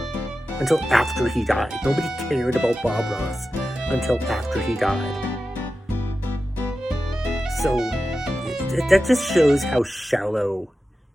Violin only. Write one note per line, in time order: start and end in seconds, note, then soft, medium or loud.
0.00 0.31 D5 medium
0.49 0.71 F#5 medium
0.70 0.84 G5 medium
0.82 1.37 A5 medium
1.71 1.82 G5 medium
1.85 2.35 F#5 medium
2.55 2.72 E5 medium
2.76 2.81 G5 medium
2.88 3.37 F#5 medium
3.57 3.74 D5 medium
3.78 4.07 E5 medium
4.25 4.42 D5 medium
4.44 4.59 C5 medium
4.57 4.77 A4 medium
4.79 5.54 G4 medium
6.58 6.77 B4 medium
6.79 6.93 C5 medium
6.91 7.14 D5 medium
7.13 7.26 D#5 medium
7.25 7.47 E5 medium
7.46 7.61 F#5 medium
7.59 7.80 G#5 medium
7.78 7.94 F#5 medium
7.92 8.15 E5 medium
8.13 8.29 F#5 loud
8.27 8.49 D5 medium
8.47 8.61 C#5 medium
8.60 8.79 C5 medium
8.79 8.88 E4 medium
9.15 9.30 D5 medium
9.29 9.51 E5 medium
9.50 9.64 F#5 medium
9.62 9.78 G5 medium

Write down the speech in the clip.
until after he died. Nobody cared about Bob Ross until after he died. So that just shows how shallow